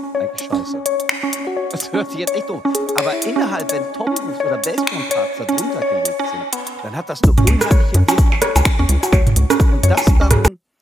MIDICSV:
0, 0, Header, 1, 6, 480
1, 0, Start_track
1, 0, Key_signature, 4, "minor"
1, 0, Tempo, 472441
1, 1591, Time_signature, 4, 2, 24, 8
1, 10647, End_track
2, 0, Start_track
2, 0, Title_t, "Soft synth lead"
2, 0, Program_c, 0, 80
2, 1492, Note_on_c, 0, 66, 92
2, 1620, Note_off_c, 0, 66, 0
2, 2791, Note_on_c, 0, 68, 91
2, 2883, Note_off_c, 0, 68, 0
2, 2934, Note_on_c, 0, 68, 80
2, 2996, Note_off_c, 0, 68, 0
2, 3174, Note_on_c, 0, 64, 99
2, 3654, Note_off_c, 0, 64, 0
2, 9175, Note_on_c, 0, 66, 96
2, 9301, Note_off_c, 0, 66, 0
2, 10471, Note_on_c, 0, 68, 96
2, 10563, Note_off_c, 0, 68, 0
2, 10614, Note_on_c, 0, 68, 76
2, 10647, Note_off_c, 0, 68, 0
2, 10647, End_track
3, 0, Start_track
3, 0, Title_t, "Synth arpeggio sound"
3, 0, Program_c, 1, 84
3, 149, Note_on_c, 1, 73, 81
3, 251, Note_off_c, 1, 73, 0
3, 533, Note_on_c, 1, 61, 102
3, 580, Note_off_c, 1, 61, 0
3, 871, Note_on_c, 1, 73, 76
3, 972, Note_off_c, 1, 73, 0
3, 1253, Note_on_c, 1, 61, 99
3, 1299, Note_off_c, 1, 61, 0
3, 1591, Note_on_c, 1, 73, 84
3, 1692, Note_off_c, 1, 73, 0
3, 1973, Note_on_c, 1, 61, 101
3, 2020, Note_off_c, 1, 61, 0
3, 2310, Note_on_c, 1, 73, 76
3, 2412, Note_off_c, 1, 73, 0
3, 2693, Note_on_c, 1, 61, 104
3, 2739, Note_off_c, 1, 61, 0
3, 3031, Note_on_c, 1, 73, 82
3, 3132, Note_off_c, 1, 73, 0
3, 3414, Note_on_c, 1, 61, 105
3, 3460, Note_off_c, 1, 61, 0
3, 3751, Note_on_c, 1, 73, 75
3, 3852, Note_off_c, 1, 73, 0
3, 4133, Note_on_c, 1, 61, 107
3, 4180, Note_off_c, 1, 61, 0
3, 4472, Note_on_c, 1, 73, 85
3, 4573, Note_off_c, 1, 73, 0
3, 4854, Note_on_c, 1, 61, 101
3, 4900, Note_off_c, 1, 61, 0
3, 5191, Note_on_c, 1, 73, 76
3, 5292, Note_off_c, 1, 73, 0
3, 5574, Note_on_c, 1, 61, 104
3, 5620, Note_off_c, 1, 61, 0
3, 5911, Note_on_c, 1, 73, 83
3, 6012, Note_off_c, 1, 73, 0
3, 6294, Note_on_c, 1, 61, 102
3, 6340, Note_off_c, 1, 61, 0
3, 6631, Note_on_c, 1, 59, 80
3, 6698, Note_off_c, 1, 59, 0
3, 7494, Note_on_c, 1, 61, 103
3, 7540, Note_off_c, 1, 61, 0
3, 7832, Note_on_c, 1, 73, 80
3, 7933, Note_off_c, 1, 73, 0
3, 8214, Note_on_c, 1, 61, 103
3, 8260, Note_off_c, 1, 61, 0
3, 8551, Note_on_c, 1, 73, 80
3, 8652, Note_off_c, 1, 73, 0
3, 8933, Note_on_c, 1, 61, 102
3, 8980, Note_off_c, 1, 61, 0
3, 9271, Note_on_c, 1, 73, 86
3, 9372, Note_off_c, 1, 73, 0
3, 9654, Note_on_c, 1, 61, 104
3, 9700, Note_off_c, 1, 61, 0
3, 9991, Note_on_c, 1, 73, 76
3, 10092, Note_off_c, 1, 73, 0
3, 10374, Note_on_c, 1, 61, 104
3, 10420, Note_off_c, 1, 61, 0
3, 10647, End_track
4, 0, Start_track
4, 0, Title_t, "Analog synth bass"
4, 0, Program_c, 2, 38
4, 7352, Note_on_c, 2, 37, 104
4, 7441, Note_off_c, 2, 37, 0
4, 7592, Note_on_c, 2, 37, 93
4, 7681, Note_off_c, 2, 37, 0
4, 8072, Note_on_c, 2, 42, 101
4, 8161, Note_off_c, 2, 42, 0
4, 8694, Note_on_c, 2, 37, 97
4, 8755, Note_off_c, 2, 37, 0
4, 8934, Note_on_c, 2, 40, 83
4, 8995, Note_off_c, 2, 40, 0
4, 9032, Note_on_c, 2, 37, 97
4, 9121, Note_off_c, 2, 37, 0
4, 9272, Note_on_c, 2, 37, 102
4, 9361, Note_off_c, 2, 37, 0
4, 9511, Note_on_c, 2, 37, 91
4, 9600, Note_off_c, 2, 37, 0
4, 9991, Note_on_c, 2, 42, 97
4, 10080, Note_off_c, 2, 42, 0
4, 10231, Note_on_c, 2, 37, 83
4, 10528, Note_off_c, 2, 37, 0
4, 10615, Note_on_c, 2, 37, 91
4, 10647, Note_off_c, 2, 37, 0
4, 10647, End_track
5, 0, Start_track
5, 0, Title_t, "Percussion blips"
5, 7591, Note_on_c, 9, 76, 66
5, 7693, Note_off_c, 9, 76, 0
5, 8214, Note_on_c, 9, 77, 79
5, 8315, Note_off_c, 9, 77, 0
5, 8454, Note_on_c, 9, 76, 67
5, 8556, Note_off_c, 9, 76, 0
5, 8695, Note_on_c, 9, 77, 82
5, 8796, Note_off_c, 9, 77, 0
5, 9175, Note_on_c, 9, 77, 55
5, 9272, Note_on_c, 9, 76, 65
5, 9276, Note_off_c, 9, 77, 0
5, 9374, Note_off_c, 9, 76, 0
5, 10134, Note_on_c, 9, 76, 63
5, 10134, Note_on_c, 9, 77, 81
5, 10236, Note_off_c, 9, 76, 0
5, 10236, Note_off_c, 9, 77, 0
5, 10614, Note_on_c, 9, 77, 82
5, 10647, Note_off_c, 9, 77, 0
5, 10647, End_track
6, 0, Start_track
6, 0, Title_t, "Drums"
6, 390, Note_on_c, 9, 42, 89
6, 492, Note_off_c, 9, 42, 0
6, 871, Note_on_c, 9, 42, 89
6, 972, Note_off_c, 9, 42, 0
6, 1013, Note_on_c, 9, 42, 37
6, 1110, Note_on_c, 9, 26, 109
6, 1115, Note_off_c, 9, 42, 0
6, 1212, Note_off_c, 9, 26, 0
6, 1350, Note_on_c, 9, 42, 94
6, 1452, Note_off_c, 9, 42, 0
6, 1733, Note_on_c, 9, 42, 37
6, 1830, Note_off_c, 9, 42, 0
6, 1830, Note_on_c, 9, 42, 97
6, 1932, Note_off_c, 9, 42, 0
6, 2310, Note_on_c, 9, 42, 95
6, 2412, Note_off_c, 9, 42, 0
6, 2791, Note_on_c, 9, 42, 92
6, 2892, Note_off_c, 9, 42, 0
6, 2933, Note_on_c, 9, 42, 38
6, 3031, Note_on_c, 9, 26, 110
6, 3035, Note_off_c, 9, 42, 0
6, 3132, Note_off_c, 9, 26, 0
6, 3271, Note_on_c, 9, 42, 98
6, 3372, Note_off_c, 9, 42, 0
6, 3654, Note_on_c, 9, 42, 40
6, 3751, Note_off_c, 9, 42, 0
6, 3751, Note_on_c, 9, 42, 99
6, 3853, Note_off_c, 9, 42, 0
6, 4231, Note_on_c, 9, 42, 97
6, 4332, Note_off_c, 9, 42, 0
6, 4710, Note_on_c, 9, 42, 98
6, 4812, Note_off_c, 9, 42, 0
6, 4854, Note_on_c, 9, 42, 39
6, 4951, Note_on_c, 9, 26, 110
6, 4956, Note_off_c, 9, 42, 0
6, 5053, Note_off_c, 9, 26, 0
6, 5191, Note_on_c, 9, 42, 102
6, 5293, Note_off_c, 9, 42, 0
6, 5574, Note_on_c, 9, 42, 38
6, 5671, Note_off_c, 9, 42, 0
6, 5671, Note_on_c, 9, 42, 100
6, 5773, Note_off_c, 9, 42, 0
6, 6151, Note_on_c, 9, 42, 99
6, 6252, Note_off_c, 9, 42, 0
6, 6631, Note_on_c, 9, 42, 98
6, 6733, Note_off_c, 9, 42, 0
6, 6774, Note_on_c, 9, 42, 39
6, 6875, Note_off_c, 9, 42, 0
6, 7351, Note_on_c, 9, 69, 43
6, 7352, Note_on_c, 9, 36, 122
6, 7453, Note_off_c, 9, 36, 0
6, 7453, Note_off_c, 9, 69, 0
6, 7494, Note_on_c, 9, 42, 38
6, 7494, Note_on_c, 9, 45, 98
6, 7591, Note_off_c, 9, 42, 0
6, 7591, Note_on_c, 9, 42, 91
6, 7596, Note_off_c, 9, 45, 0
6, 7693, Note_off_c, 9, 42, 0
6, 7733, Note_on_c, 9, 37, 71
6, 7733, Note_on_c, 9, 69, 55
6, 7831, Note_off_c, 9, 69, 0
6, 7831, Note_on_c, 9, 69, 47
6, 7832, Note_on_c, 9, 36, 103
6, 7835, Note_off_c, 9, 37, 0
6, 7933, Note_off_c, 9, 36, 0
6, 7933, Note_off_c, 9, 69, 0
6, 8071, Note_on_c, 9, 42, 91
6, 8173, Note_off_c, 9, 42, 0
6, 8214, Note_on_c, 9, 69, 55
6, 8311, Note_off_c, 9, 69, 0
6, 8311, Note_on_c, 9, 69, 45
6, 8312, Note_on_c, 9, 36, 119
6, 8413, Note_off_c, 9, 36, 0
6, 8413, Note_off_c, 9, 69, 0
6, 8551, Note_on_c, 9, 42, 93
6, 8552, Note_on_c, 9, 37, 71
6, 8653, Note_off_c, 9, 42, 0
6, 8654, Note_off_c, 9, 37, 0
6, 8694, Note_on_c, 9, 42, 39
6, 8694, Note_on_c, 9, 69, 55
6, 8792, Note_off_c, 9, 69, 0
6, 8792, Note_on_c, 9, 26, 112
6, 8792, Note_on_c, 9, 36, 103
6, 8792, Note_on_c, 9, 69, 44
6, 8796, Note_off_c, 9, 42, 0
6, 8893, Note_off_c, 9, 36, 0
6, 8894, Note_off_c, 9, 26, 0
6, 8894, Note_off_c, 9, 69, 0
6, 9032, Note_on_c, 9, 42, 96
6, 9134, Note_off_c, 9, 42, 0
6, 9174, Note_on_c, 9, 69, 54
6, 9272, Note_off_c, 9, 69, 0
6, 9272, Note_on_c, 9, 36, 125
6, 9272, Note_on_c, 9, 69, 41
6, 9373, Note_off_c, 9, 36, 0
6, 9374, Note_off_c, 9, 69, 0
6, 9414, Note_on_c, 9, 45, 97
6, 9415, Note_on_c, 9, 42, 39
6, 9512, Note_off_c, 9, 42, 0
6, 9512, Note_on_c, 9, 42, 100
6, 9516, Note_off_c, 9, 45, 0
6, 9614, Note_off_c, 9, 42, 0
6, 9654, Note_on_c, 9, 37, 69
6, 9655, Note_on_c, 9, 69, 53
6, 9751, Note_on_c, 9, 36, 110
6, 9753, Note_off_c, 9, 69, 0
6, 9753, Note_on_c, 9, 69, 45
6, 9756, Note_off_c, 9, 37, 0
6, 9853, Note_off_c, 9, 36, 0
6, 9854, Note_off_c, 9, 69, 0
6, 9992, Note_on_c, 9, 42, 99
6, 10094, Note_off_c, 9, 42, 0
6, 10134, Note_on_c, 9, 69, 54
6, 10231, Note_off_c, 9, 69, 0
6, 10231, Note_on_c, 9, 36, 122
6, 10231, Note_on_c, 9, 69, 43
6, 10332, Note_off_c, 9, 69, 0
6, 10333, Note_off_c, 9, 36, 0
6, 10471, Note_on_c, 9, 42, 95
6, 10472, Note_on_c, 9, 37, 67
6, 10472, Note_on_c, 9, 45, 100
6, 10572, Note_off_c, 9, 42, 0
6, 10574, Note_off_c, 9, 37, 0
6, 10574, Note_off_c, 9, 45, 0
6, 10614, Note_on_c, 9, 37, 66
6, 10614, Note_on_c, 9, 42, 39
6, 10614, Note_on_c, 9, 69, 55
6, 10647, Note_off_c, 9, 37, 0
6, 10647, Note_off_c, 9, 42, 0
6, 10647, Note_off_c, 9, 69, 0
6, 10647, End_track
0, 0, End_of_file